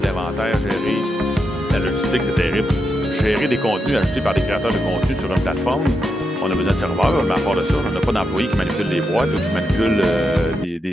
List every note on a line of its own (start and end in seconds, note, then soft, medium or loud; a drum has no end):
0.03 0.41 C#2 medium
0.03 2.68 F3 medium
0.03 2.68 G#3 medium
0.03 1.12 C#4 medium
0.03 0.13 C#4 medium
0.03 2.68 C#4 medium
0.03 1.12 F4 medium
0.03 2.68 F4 medium
0.03 1.12 G#4 medium
0.03 2.68 C5 medium
0.03 1.12 C5 medium
0.03 kick loud
0.03 closed hi-hat medium
0.21 closed hi-hat soft
0.37 muted clean electric guitar stroke soft
0.37 closed hi-hat medium
0.53 0.66 C#2 medium
0.53 0.63 C4 medium
0.53 kick medium
0.53 closed hi-hat soft
0.70 0.80 A#3 medium
0.70 1.33 F4 medium
0.70 cross-stick medium
0.70 closed hi-hat medium
0.87 0.99 C#3 medium
0.87 closed hi-hat soft
1.03 muted clean electric guitar stroke soft
1.03 closed hi-hat medium
1.20 1.33 C#2 medium
1.20 1.30 G#3 medium
1.20 closed hi-hat soft
1.37 1.62 D#2 medium
1.37 1.47 G#3 medium
1.37 1.71 G#4 medium
1.37 kick medium
1.37 closed hi-hat medium
1.54 closed hi-hat soft
1.70 1.95 C#2 medium
1.70 2.51 C#4 medium
1.70 2.52 F4 medium
1.70 2.52 G#4 medium
1.70 2.67 A#4 medium
1.70 2.52 C5 medium
1.70 muted clean electric guitar stroke soft
1.70 kick medium
1.70 closed hi-hat medium
1.87 1.97 C4 medium
1.87 closed hi-hat soft
2.04 2.28 C2 medium
2.04 cross-stick medium
2.04 closed hi-hat medium
2.20 2.30 G#3 medium
2.20 closed hi-hat soft
2.36 2.62 C2 medium
2.36 muted clean electric guitar stroke soft
2.36 kick medium
2.36 closed hi-hat medium
2.53 2.63 G#3 medium
2.53 closed hi-hat soft
2.69 3.08 C#2 medium
2.69 2.80 F#3 medium
2.69 5.34 F#3 medium
2.69 5.34 A3 medium
2.69 3.79 C#4 medium
2.69 8.00 C#4 medium
2.69 3.79 D#4 medium
2.69 8.00 D#4 medium
2.69 10.65 F#4 medium
2.69 3.79 F#4 medium
2.69 3.02 A4 medium
2.69 3.79 A4 medium
2.69 kick loud
2.69 closed hi-hat medium
2.87 closed hi-hat soft
3.03 3.35 C#5 medium
3.03 muted clean electric guitar stroke soft
3.03 closed hi-hat medium
3.19 3.33 C#2 medium
3.19 3.29 A3 medium
3.19 kick medium
3.19 closed hi-hat medium
3.35 3.46 G#3 medium
3.35 4.01 C#5 medium
3.35 muted fretless electric bass stroke soft
3.35 cross-stick loud
3.35 closed hi-hat medium
3.53 3.66 C#3 medium
3.53 closed hi-hat soft
3.69 muted clean electric guitar stroke soft
3.69 closed hi-hat medium
3.86 3.99 C#2 medium
3.86 3.96 F#3 medium
3.86 closed hi-hat soft
4.02 4.28 D#2 medium
4.02 4.13 F#3 medium
4.02 5.00 D#5 medium
4.02 kick medium
4.02 closed hi-hat medium
4.20 closed hi-hat soft
4.36 4.62 C#2 medium
4.36 5.18 C#4 medium
4.36 5.18 D#4 medium
4.36 5.18 F#4 medium
4.36 5.18 A4 medium
4.36 muted clean electric guitar stroke soft
4.36 kick medium
4.36 closed hi-hat medium
4.53 4.63 A3 medium
4.53 closed hi-hat soft
4.69 4.95 A1 medium
4.69 4.80 G#3 medium
4.69 cross-stick medium
4.69 closed hi-hat medium
4.87 closed hi-hat soft
5.02 5.28 D2 medium
5.02 muted clean electric guitar stroke soft
5.02 kick medium
5.02 closed hi-hat medium
5.19 5.29 F#3 medium
5.19 closed hi-hat soft
5.35 5.74 D#2 medium
5.35 8.01 A#3 medium
5.35 6.45 C#4 medium
5.35 5.46 D#4 medium
5.35 6.45 D#4 medium
5.35 6.45 F#4 medium
5.35 6.46 A#4 medium
5.35 kick loud
5.35 closed hi-hat medium
5.54 closed hi-hat soft
5.69 muted clean electric guitar stroke soft
5.69 closed hi-hat medium
5.85 5.99 D#2 medium
5.85 5.96 C#4 medium
5.85 kick medium
5.85 closed hi-hat medium
6.02 6.12 A#3 medium
6.02 6.67 F#4 medium
6.02 muted fretless electric bass stroke soft
6.02 cross-stick medium
6.02 closed hi-hat medium
6.20 6.33 D#3 medium
6.20 closed hi-hat soft
6.36 muted clean electric guitar stroke soft
6.36 closed hi-hat medium
6.53 6.66 D#2 medium
6.53 6.63 G#3 medium
6.53 closed hi-hat soft
6.70 6.95 F2 medium
6.70 6.80 G#3 medium
6.70 7.04 G#4 medium
6.70 kick medium
6.70 closed hi-hat medium
6.86 closed hi-hat soft
7.02 7.28 D#2 medium
7.02 7.84 C#4 medium
7.02 7.85 D#4 medium
7.02 7.85 F#4 medium
7.02 7.85 A#4 medium
7.02 8.04 A#4 medium
7.02 muted clean electric guitar stroke soft
7.02 kick medium
7.02 closed hi-hat medium
7.20 7.30 C#4 medium
7.20 closed hi-hat soft
7.36 7.61 C#2 medium
7.36 cross-stick medium
7.36 closed hi-hat medium
7.53 7.63 A#3 medium
7.53 closed hi-hat medium
7.69 7.95 D2 medium
7.69 muted clean electric guitar stroke soft
7.69 kick medium
7.69 closed hi-hat medium
7.86 7.97 A#3 medium
7.86 closed hi-hat soft
8.03 8.41 D#2 medium
8.03 10.65 D#3 medium
8.03 8.13 G#3 medium
8.03 10.65 G#3 medium
8.03 9.12 C4 medium
8.03 9.12 D#4 medium
8.03 9.12 F#4 medium
8.03 9.12 G#4 medium
8.03 8.38 G#4 medium
8.03 10.65 C5 medium
8.03 kick loud
8.03 closed hi-hat medium
8.20 closed hi-hat soft
8.36 8.69 C5 medium
8.36 muted clean electric guitar stroke soft
8.36 closed hi-hat medium
8.53 8.66 D#2 medium
8.53 8.63 F#3 medium
8.53 kick medium
8.53 closed hi-hat medium
8.70 8.80 A#3 medium
8.70 9.22 C5 medium
8.70 cross-stick loud
8.70 closed hi-hat medium
8.86 8.99 D#3 medium
8.86 closed hi-hat soft
9.03 muted clean electric guitar stroke soft
9.03 closed hi-hat medium
9.19 9.32 D#2 medium
9.19 9.30 G#3 medium
9.19 9.37 A#4 medium
9.19 closed hi-hat soft
9.36 9.62 F2 medium
9.36 9.47 F#3 medium
9.36 10.33 D#5 medium
9.36 closed hi-hat medium
9.53 closed hi-hat soft
9.69 9.95 D#2 medium
9.69 10.51 C4 medium
9.69 10.51 D#4 medium
9.69 10.52 F#4 medium
9.69 10.52 G#4 medium
9.69 muted clean electric guitar stroke soft
9.69 kick medium
9.69 closed hi-hat medium
9.86 9.97 A#3 medium
9.86 closed hi-hat soft
10.03 10.28 C2 medium
10.03 10.13 G#3 medium
10.03 cross-stick medium
10.03 closed hi-hat medium
10.20 closed hi-hat soft
10.36 10.61 C2 medium
10.36 muted clean electric guitar stroke soft
10.36 kick medium
10.36 closed hi-hat medium
10.53 10.63 G#3 medium
10.53 closed hi-hat soft